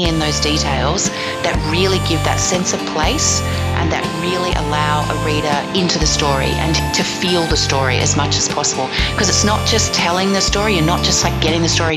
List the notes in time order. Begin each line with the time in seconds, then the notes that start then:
0.04 D2 D3 A3 C4 D4 F4 C5 D5 C6, kick, crash
0.54 D3 A3 C4 D4 F4 C5, ride
0.79 C4 F4 C5
1.04 A3 C4 F4 C5, snare, ride
1.29 A3 D4 F4
1.53 G1 G2 D3 G3 A#3 D4 G4 A4 A#4 A5, kick, ride
1.79 D5
2.02 G3 A#3 D4 G4 A4, ride
2.06 G4
2.51 A#3 D4 G4 A4, snare, ride
2.77 G3 A#3 D4 G4 A4, ride
3.00 F1 F2 C3 F3 G3 A3 C4 G4 A4 D5 F5, kick, ride
3.04 C4 F4
3.52 F3 G3 A3 C4 F4 G4 A4, ride
3.77 C4 G4 A4
4.01 G3 C4 G4 A4 C5, snare, ride
4.26 F3 A3 C4 F4 G4 A4
4.50 A1 A2 E3 G3 A3 C4 E4 G4 A4 C5, kick, ride
4.55 E4
4.73 C5
5.00 E3 G3 A3 C4 E4 A4, ride
5.25 G3 C4 E4 A4
5.50 G3 C4 E4 A4, snare, ride
5.74 G3 C4 E4 A4, ride
5.80 A3
5.99 D2 D3 A3 C4 D4 F4 A4 D5 C6, kick, crash
6.04 F4
6.27 A5
6.49 D3 A3 C4 D4 F4 A4, ride
6.75 C4 F4 A4
6.79 A5
6.99 A3 C4 F4 A4, snare, ride
7.25 A3 D4 F4 G5
7.49 G1 G2 D3 G3 A#3 D4 G4 A4 A5, kick, ride
7.99 G3 A#3 D4 G4 A4, ride
8.23 D4 G4 A4
8.48 A#3 D4 G4 A4, snare, ride
8.73 G3 A#3 D4 G4, ride
8.98 F1 F2 C3 F3 G3 A3 C4 F4 G4 A4 D5 F5, kick, ride
9.47 F3 G3 A3 C4 F4 G4 A4, ride
9.72 C4 G4 A4
9.97 G3 C4 G4 A4 C5, snare, ride
10.09 E5
10.21 F3 A3 C4 F4 D5
10.46 D2 D3 A3 D4 F4 A4 D5, kick, ride
10.96 D3 A3 D4 F4 A4, ride
11.22 C2 D4 F4 A4
11.47 A1 A3 D4 F4 A4, snare, ride
11.70 G1 A3 D4 F4, ride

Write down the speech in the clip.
in those details that really give that sense of place and that really allow a reader into the story and to feel the story as much as possible. Because it's not just telling the story, you're not just like getting the story